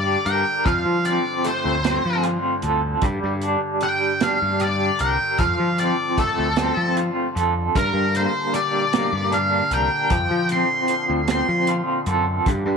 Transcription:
Already playing: picked electric bass G2, synth drone G2 D3, clean electric guitar G3 D4 G4, lead electric guitar D5
0.25 picked electric bass G2, clean electric guitar A#4, lead electric guitar G5, closed hi-hat
0.65 picked electric bass F2, clean electric guitar F3, lead electric guitar F5, kick, closed hi-hat
0.85 picked electric bass F3
1.05 clean electric guitar C4, lead electric guitar D5, closed hi-hat
1.44 clean electric guitar A3, lead electric guitar C5, closed hi-hat
1.65 picked electric bass D2
1.84 clean electric guitar C4, snare, closed hi-hat
2.05 picked electric bass F3
2.23 clean electric guitar F4, closed hi-hat
2.62 picked electric bass D2, clean electric guitar A4, closed hi-hat
3.02 picked electric bass G2, clean electric guitar G3, kick, closed hi-hat
3.24 picked electric bass G2
3.41 clean electric guitar D4, closed hi-hat
3.81 clean electric guitar G3, lead electric guitar G5, closed hi-hat
4.20 clean electric guitar D4, lead electric guitar F5, snare, closed hi-hat
4.42 picked electric bass G2
4.60 clean electric guitar G4, lead electric guitar D5, closed hi-hat
4.99 picked electric bass C2, clean electric guitar A#4, lead electric guitar G5, closed hi-hat
5.38 picked electric bass F2, clean electric guitar F3, lead electric guitar F5, kick, closed hi-hat
5.60 picked electric bass F3
5.78 clean electric guitar C4, lead electric guitar D5, closed hi-hat
6.18 clean electric guitar A3, lead electric guitar A4, kick, closed hi-hat
6.39 picked electric bass D2
6.56 clean electric guitar C4, snare, closed hi-hat
6.77 picked electric bass F3
6.97 clean electric guitar F4, closed hi-hat
7.35 picked electric bass F2, clean electric guitar A4, closed hi-hat
7.75 clean electric guitar G2, picked electric bass G2, synth drone A#2 D3, lead electric guitar A#4, kick, closed hi-hat
7.94 picked electric bass G2
8.14 clean electric guitar A#3, lead electric guitar C5, closed hi-hat
8.54 clean electric guitar G3, lead electric guitar D5, closed hi-hat
8.93 clean electric guitar A#3, snare, closed hi-hat
9.13 picked electric bass G2
9.32 clean electric guitar D4, lead electric guitar F5, closed hi-hat
9.71 picked electric bass C2, clean electric guitar A#4, lead electric guitar G5, closed hi-hat
10.10 picked electric bass F2, clean electric guitar F3, kick, closed hi-hat
10.31 picked electric bass F3
10.49 clean electric guitar C4, lead electric guitar C6, closed hi-hat
10.88 clean electric guitar F3, closed hi-hat
11.10 picked electric bass D2
11.28 clean electric guitar C4, lead electric guitar C6, snare, closed hi-hat
11.49 picked electric bass F3
11.67 clean electric guitar F4, closed hi-hat
12.06 picked electric bass F#2, clean electric guitar A4, closed hi-hat
12.46 picked electric bass G2, clean electric guitar G2, kick, closed hi-hat
12.66 picked electric bass G2

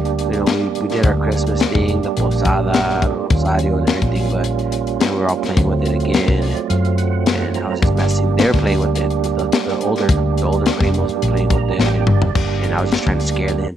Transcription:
Already playing: fingered electric bass D2, tonewheel organ G3 A#3 D4 G4
0.05 closed hi-hat
0.19 closed hi-hat
0.33 closed hi-hat
0.46 snare, closed hi-hat
0.75 closed hi-hat
0.90 snare, closed hi-hat
1.03 fingered electric bass D2, kick, closed hi-hat
1.32 closed hi-hat
1.47 closed hi-hat
1.60 snare, closed hi-hat
1.75 fingered electric bass F1, kick
1.88 closed hi-hat
2.03 closed hi-hat
2.17 fingered electric bass A#1, closed hi-hat
2.31 closed hi-hat
2.45 kick, closed hi-hat
2.74 snare, closed hi-hat
2.89 snare
3.02 kick, closed hi-hat
3.28 fingered electric bass D#2, tonewheel organ G3 A#3 C#4, kick, closed hi-hat
3.33 tonewheel organ F4
3.45 closed hi-hat
3.59 closed hi-hat
3.87 snare, closed hi-hat
4.02 fingered electric bass A#1, kick, closed hi-hat
4.15 open hi-hat
4.30 closed hi-hat
4.44 closed hi-hat
4.59 closed hi-hat
4.72 closed hi-hat
4.87 closed hi-hat
5.01 snare, closed hi-hat
5.29 closed hi-hat
5.44 snare, closed hi-hat
5.55 fingered electric bass D2, tonewheel organ F#3 A3 C4 F4, kick, closed hi-hat
5.85 closed hi-hat
6.00 closed hi-hat
6.14 snare, closed hi-hat
6.28 fingered electric bass C2, kick
6.42 tonewheel organ D5, open hi-hat
6.57 closed hi-hat
6.69 fingered electric bass F#2, tonewheel organ F5, closed hi-hat
6.85 closed hi-hat
6.98 tonewheel organ F#5, closed hi-hat
7.26 tonewheel organ F#5, snare, closed hi-hat
7.54 tonewheel organ A#5, closed hi-hat
7.80 fingered electric bass G1, tonewheel organ G3 A#3 D4 G4, kick, closed hi-hat
7.97 snare, closed hi-hat
8.10 closed hi-hat
8.39 snare, closed hi-hat
8.54 fingered electric bass D2, kick, snare, closed hi-hat
8.67 open hi-hat
8.82 closed hi-hat
8.95 closed hi-hat
9.10 closed hi-hat
9.24 closed hi-hat
9.39 closed hi-hat
9.52 snare, closed hi-hat
9.68 snare
9.81 closed hi-hat
9.96 snare, closed hi-hat
10.09 fingered electric bass D2, kick, closed hi-hat
10.38 closed hi-hat
10.52 closed hi-hat
10.66 snare, closed hi-hat
10.81 fingered electric bass F1, kick, snare
10.94 closed hi-hat
11.09 closed hi-hat
11.22 fingered electric bass A#1, closed hi-hat
11.37 closed hi-hat
11.50 tonewheel organ A#5, kick, closed hi-hat
11.78 fingered electric bass A1, tonewheel organ G5, snare
12.07 fingered electric bass G1, tonewheel organ D5, mid tom
12.22 floor tom
12.33 fingered electric bass G1, tonewheel organ G3 A#3 D4 G4, kick, crash
12.63 closed hi-hat
12.78 closed hi-hat
12.92 snare, closed hi-hat
13.07 fingered electric bass D2, kick
13.20 open hi-hat
13.35 closed hi-hat
13.48 closed hi-hat

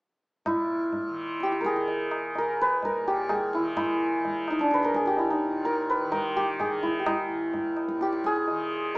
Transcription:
0.45 tanpura A#2, santur E4, tabla na, tabla ge
0.93 tabla tin, tabla ge
1.08 tanpura D#3
1.40 santur G4, tabla te
1.52 tabla te
1.61 santur A#4, tabla ke
1.66 tanpura D#3, santur G#4
1.76 tabla te
1.88 tabla tin
2.11 tabla na
2.34 tanpura D#2, tabla tin
2.38 santur A#4
2.61 santur B4
2.83 santur A#4, tabla tin, tabla ge
2.95 tanpura A#2
3.08 santur G4
3.29 santur G#4, tabla na, tabla ge
3.53 tanpura D#3, santur E4, tabla te
3.77 santur E4, tabla na, tabla ge
4.20 tanpura D#3
4.25 tabla tin, tabla ge
4.48 santur D#4, tabla na
4.59 santur D4, tabla ke
4.71 santur B4, tabla te
4.80 tanpura D#2, santur A#4, tabla te
4.95 santur G#4, tabla ke
5.06 santur G4, tabla te
5.17 santur E4, tabla tin
5.30 santur D#4
5.42 tanpura A#2
5.65 santur A#4, tabla tin
5.90 santur B4
6.05 tanpura D#3
6.12 santur A#4, tabla na, tabla ge
6.36 santur G4, tabla ge
6.60 santur G#4, tabla na, tabla ge
6.66 tanpura D#3
6.83 santur E4, tabla ge
7.00 santur G4
7.06 santur E4, tabla na, tabla ge
7.27 tanpura D#2
7.54 tabla tin, tabla ge
7.77 tabla na
7.88 tanpura A#2, tabla ke
8.01 santur G4, tabla te
8.13 tabla te
8.24 santur G#4, tabla ke
8.36 tabla te
8.48 tanpura D#3, tabla tin
8.95 tabla tin

